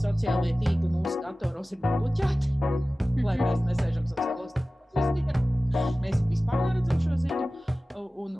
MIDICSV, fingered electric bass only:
0, 0, Header, 1, 2, 480
1, 0, Start_track
1, 0, Tempo, 781250
1, 1842, Time_signature, 4, 2, 24, 8
1, 4940, End_track
2, 0, Start_track
2, 0, Title_t, "Fingered electric bass"
2, 0, Program_c, 0, 33
2, 0, Note_on_c, 0, 33, 94
2, 139, Note_off_c, 0, 33, 0
2, 172, Note_on_c, 0, 35, 84
2, 382, Note_off_c, 0, 35, 0
2, 406, Note_on_c, 0, 40, 88
2, 619, Note_off_c, 0, 40, 0
2, 1130, Note_on_c, 0, 33, 72
2, 1341, Note_off_c, 0, 33, 0
2, 1367, Note_on_c, 0, 37, 89
2, 1794, Note_off_c, 0, 37, 0
2, 1846, Note_on_c, 0, 35, 88
2, 2059, Note_off_c, 0, 35, 0
2, 2089, Note_on_c, 0, 34, 86
2, 2515, Note_off_c, 0, 34, 0
2, 3048, Note_on_c, 0, 37, 71
2, 3260, Note_off_c, 0, 37, 0
2, 3288, Note_on_c, 0, 35, 91
2, 3714, Note_off_c, 0, 35, 0
2, 3766, Note_on_c, 0, 33, 88
2, 3978, Note_off_c, 0, 33, 0
2, 4007, Note_on_c, 0, 35, 86
2, 4219, Note_off_c, 0, 35, 0
2, 4246, Note_on_c, 0, 40, 86
2, 4458, Note_off_c, 0, 40, 0
2, 4940, End_track
0, 0, End_of_file